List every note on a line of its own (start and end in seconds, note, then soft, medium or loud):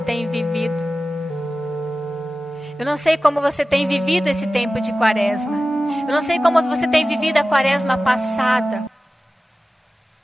0.05 1.31 E3 medium
1.29 3.12 D3 soft
3.70 4.42 F#3 medium
4.40 4.63 G3 medium
4.62 5.30 A3 medium
5.29 5.49 B3 medium
5.48 5.92 D4 medium
5.90 6.33 C#4 medium
6.34 7.03 B3 medium
7.01 7.22 A3 medium
7.20 7.65 G#3 medium
7.64 8.07 F#3 medium
8.05 8.87 A3 medium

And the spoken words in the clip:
tem vivido, eu não sei como você tem vivido esse tempo de quaresma, eu não sei como você tem vivido a quaresma passada,